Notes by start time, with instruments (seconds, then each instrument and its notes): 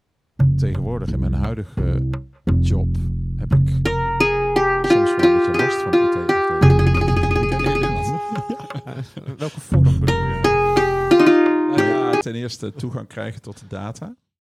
0.39 upright bass F1, darbuka dum
0.75 darbuka tek
1.08 upright bass C2
1.44 darbuka tek
1.77 upright bass C2
2.14 darbuka tek
2.47 upright bass F1, darbuka tek
3.51 upright bass F1, darbuka dum
3.85 qanun A#4, darbuka tek
4.20 qanun G#4
4.56 qanun G4
4.84 qanun G4
4.90 qanun F4
5.19 qanun F4 G4
5.25 darbuka tek
5.54 qanun G#4
5.59 qanun G4, darbuka tek
5.93 qanun F4
6.29 qanun G4
6.61 upright bass F1, qanun G#4, darbuka dum
6.70 qanun G#4
6.79 qanun G#4
6.87 qanun G#4
6.94 qanun G#4, darbuka tek
7.01 qanun G#4
7.08 qanun G#4
7.16 qanun G#4
7.23 qanun G#4
7.31 qanun G#4, darbuka ka
7.35 qanun G#4
7.43 qanun G#4
7.52 qanun G#4
7.59 qanun G#4
7.66 qanun G#4, darbuka tek
7.75 qanun G#4
7.83 qanun G#4
8.01 darbuka ka
8.36 darbuka tek
8.70 darbuka tek
9.72 upright bass F1, darbuka dum
10.07 qanun A#4, darbuka tek
10.42 qanun G#4, darbuka ka
10.76 qanun G4, darbuka tek
11.11 qanun F4, darbuka ka
11.19 qanun D#4
11.26 qanun F4
11.46 darbuka tek
11.78 qanun G4, darbuka tek
12.13 qanun G#4